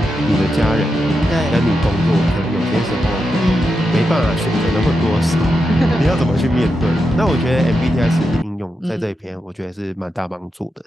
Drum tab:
CC |xxxxxx--|xxxxxxxx|xxxxxxxx|xxxxxxxx|
HH |--------|--------|--------|--------|
SD |--o---oo|--o---o-|--o---o-|--o---o-|
T1 |--------|--------|--------|--------|
T2 |--------|--------|--------|--------|
FT |--------|--------|--------|--------|
BD |o---o---|o---o--o|----o--o|o---o--o|

CC |--------|x-------|--------|
HH |--------|--o-o-o-|o-o-o-o-|
SD |oo------|--o---o-|--o---o-|
T1 |---o----|--------|--------|
T2 |----o---|--------|--------|
FT |------oo|--------|--------|
BD |o---o---|o--ooo-o|o--ooo-o|